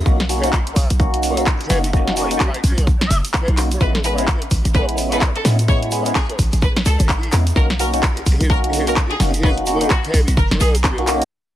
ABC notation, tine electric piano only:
X:1
M:4/4
L:1/16
Q:"Swing 16ths" 1/4=128
K:Bdor
V:1 name="Tine electric piano"
[^A,C^DF] z [A,CDF] [A,CDF] z4 [A,CDF]3 [A,CDF] z2 [A,CDF] z | [^A,C^DF]2 [A,CDF] [A,CDF] z8 z2 [A,CDF] z | [G,B,CE] z [G,B,CE] [G,B,CE] z4 [G,B,CE]3 [G,B,CE] z2 [G,B,CE] z | [G,B,CE]2 [G,B,CE] [G,B,CE] z8 z2 [G,B,CE] z |
[^A,C^DF] z [A,CDF] [A,CDF] z4 [A,CDF]3 [A,CDF] z2 [A,CDF] z | [^A,C^DF]2 [A,CDF] [A,CDF] z8 z [A,CDF] [A,CDF]2 |]